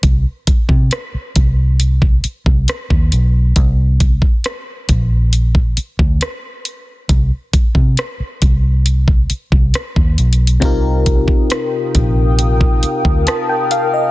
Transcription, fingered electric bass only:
X:1
M:4/4
L:1/16
Q:1/4=68
K:Bbmix
V:1 name="Fingered electric bass" clef=bass
C,, z2 C, z2 C,,4 z C,, z E,, =B,,,2 | C,,3 z3 B,,,4 z D,, z4 | C,, z2 C, z2 C,,4 z C,, z E,, =B,,,2 | C,,3 z3 B,,,4 z D,, z4 |]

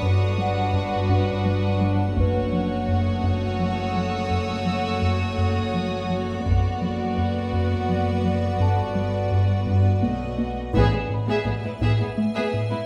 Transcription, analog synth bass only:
X:1
M:3/4
L:1/8
Q:1/4=84
K:F#phr
V:1 name="Analog synth bass" clef=bass
G,, G, G,, G,, G, G, | F,, F, F,, F,, F, F, | F,, F, F,, F,, F, F, | F,, F, F,, F,, F, F, |
G,, G, G,, G,, B, B, | [K:Ephr] A,, A,, A,, A,, A, A,, |]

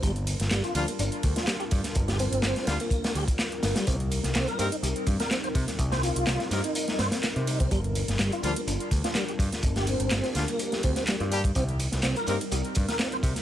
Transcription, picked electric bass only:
X:1
M:4/4
L:1/16
Q:"Swing 16ths" 1/4=125
K:Gm
V:1 name="Picked electric bass" clef=bass
G,,,3 G,,, G,,, z D,, z G,,, z D,, z3 G,, z | G,,,3 G,,, G,,, z D,, z3 D,, z3 G,,, z | C,,3 C,, C,, z G,, z C,, z G,, z3 C, z | C,,3 C,, C,, z G,, z3 G,, z2 C,3 |
G,,,3 G,,, G,,, z D,, z G,,, z D,, z3 G,, z | G,,,3 G,,, G,,, z D,, z3 D,, z2 G,,3 | C,,3 C,, C,, z G,, z C,, z G,, z3 C, z |]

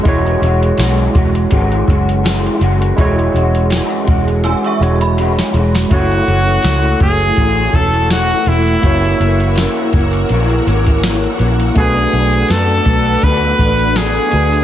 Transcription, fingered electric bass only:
X:1
M:4/4
L:1/16
Q:"Swing 16ths" 1/4=82
K:E
V:1 name="Fingered electric bass" clef=bass
E,,,2 E,,,2 B,,,2 E,,,2 G,,,2 F,,,4 F,,,2 | E,,,2 E,,,3 z E,,,3 z E,,,4 E,,,2 | F,,,2 F,,,2 C,,2 F,,,2 A,,,2 E,,,4 E,,,2 | F,,,2 F,,,3 z F,,,2 ^A,,,2 G,,,4 A,,,2 |
B,,,2 B,,,2 F,,2 B,,,2 =D,,2 A,,,4 D,,2 |]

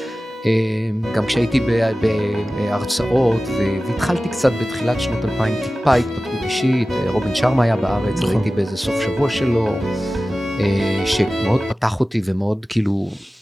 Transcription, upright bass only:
X:1
M:6/8
L:1/8
Q:3/8=123
K:B
V:1 name="Upright bass" clef=bass
z6 | B,,,3 B,,, z2 | E,,3 E,, z2 | B,,,3 B,,, z2 |
E,,3 E,, z2 | B,,,3 B,,, z2 | E,,3 E,, z2 | B,,,3 B,,, z2 |
B,,,3 E,, z2 | [K:A] A,,,2 A,, E,,3 | F,,,2 F,, C,,3 | A,,,2 A,, E,,3 |]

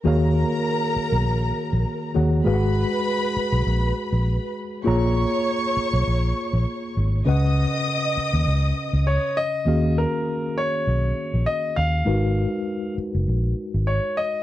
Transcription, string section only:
X:1
M:4/4
L:1/8
Q:"Swing 16ths" 1/4=100
K:Ebm
V:1 name="String section"
[Bb]6- [Bb] z | [cc']6- [cc'] z | [dd']6- [dd'] z | [ee']6- [ee'] z |
z8 | z8 |]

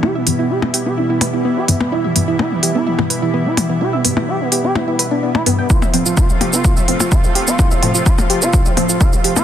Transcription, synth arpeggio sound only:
X:1
M:4/4
L:1/16
Q:1/4=127
K:Ephr
V:1 name="Synth arpeggio sound"
E e z E z2 G B, E E B E B, z2 B, | E e z E z2 G B, E E B E B, z2 B, | E e z E z2 G B, E E B D D z2 g | E e z F z2 G B, E e z F z2 G B, |
E e z F z2 G B, E e z F z2 G B, |]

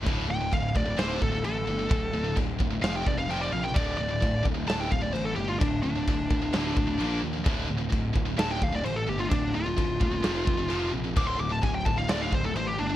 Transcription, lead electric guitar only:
X:1
M:4/4
L:1/16
Q:1/4=130
K:Dm
V:1 name="Lead electric guitar"
z2 g2 f2 d2 c2 A2 A4- | A4 z4 f g d f g d f g | d2 d4 z2 a g f d c A G F | D2 D12 z2 |
z8 a g f d c A G F | D2 F12 z2 | d' c' d' a ^g =g a f d f c A c G D2 |]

